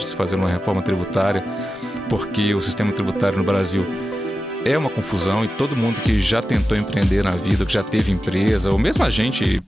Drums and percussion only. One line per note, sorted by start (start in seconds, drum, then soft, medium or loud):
6.06 kick loud
6.06 snare soft
6.06 closed hi-hat medium
6.18 closed hi-hat soft
6.30 open hi-hat loud
6.42 closed hi-hat medium
6.54 kick loud
6.54 snare soft
6.54 closed hi-hat soft
6.66 closed hi-hat soft
6.78 open hi-hat loud
6.90 closed hi-hat medium
7.02 kick loud
7.02 snare soft
7.02 closed hi-hat medium
7.15 closed hi-hat soft
7.26 open hi-hat loud
7.39 closed hi-hat medium
7.51 kick loud
7.51 snare soft
7.51 closed hi-hat soft
7.63 closed hi-hat soft
7.75 open hi-hat loud
7.87 closed hi-hat soft
7.99 kick loud
7.99 snare medium
7.99 closed hi-hat soft
8.11 closed hi-hat soft
8.23 open hi-hat loud
8.36 closed hi-hat medium
8.47 kick loud
8.47 snare soft
8.47 closed hi-hat soft
8.60 closed hi-hat soft
8.72 kick medium
8.72 open hi-hat loud
8.84 open hi-hat medium
8.96 kick loud
8.96 snare medium
8.96 closed hi-hat medium
9.08 closed hi-hat soft
9.20 open hi-hat loud
9.32 closed hi-hat medium
9.44 kick loud
9.44 snare medium
9.44 closed hi-hat medium